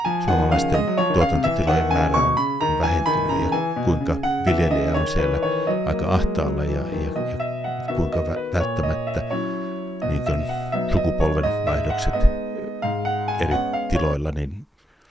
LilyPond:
<<
  \new Staff \with { instrumentName = "Grand piano" } { \time 6/8 \key des \major \tempo 4. = 85 aes''8 ges''8 f''8 ees''8 des''8 f''8 | \key b \major e''8 fis''8 gis''8 cis'''8 b''8 ais''8 | gis''8 b''8 ais''8 gis''4. | fis''8 e''8 dis''8 cis''8 b'8 cis''8 |
dis''2~ dis''8 r8 | dis''8 e''8 fis''8 e''8 dis''8 b'8 | cis''8 dis''8 e''8 cis''4. | dis''8 e''8 fis''8 e''8 dis''8 cis''8 |
dis''8 e''8 fis''8 dis''4. | \key cis \mixolydian eis''8 fis''8 gis''8 fis''8 eis''8 cis''8 | }
  \new Staff \with { instrumentName = "Grand piano" } { \clef bass \time 6/8 \key des \major f8 ees8 des8 aes16 ges16 f16 ees16 des16 c16 | \key b \major e8 dis8 cis8 b,8 cis8 dis8 | e8 dis8 cis8 e8 b,8 cis8 | cis8 e8 cis8 dis8 e8 dis8 |
fis8 ais8 gis8 fis8 e8 dis8 | b,4. <dis b fis'>4. | ais,4. <fis cis' e'>4. | b,4. <fis b dis'>4. |
gis,4. <gis b dis'>4. | \key cis \mixolydian gis,4. <gis b cis'>4. | }
>>